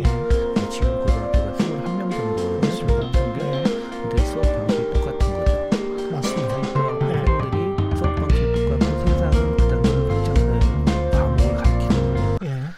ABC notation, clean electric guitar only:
X:1
M:4/4
L:1/16
Q:1/4=116
K:Bb
V:1 name="Clean electric guitar"
[B,,F]2 C2 F2 C2 F2 C2 B,2 F2 | [B,,F]2 C2 F2 B, C F2 B, C B,2 F2 | [E,G]2 D2 G2 D2 G2 D2 B,2 G2 | [C,d]2 G2 c d G2 c d G2 E2 d2 |
B,,2 B,2 F2 C2 B,2 F2 C2 F2 | B,,2 B,2 F2 C2 B,2 F2 C2 F2 |]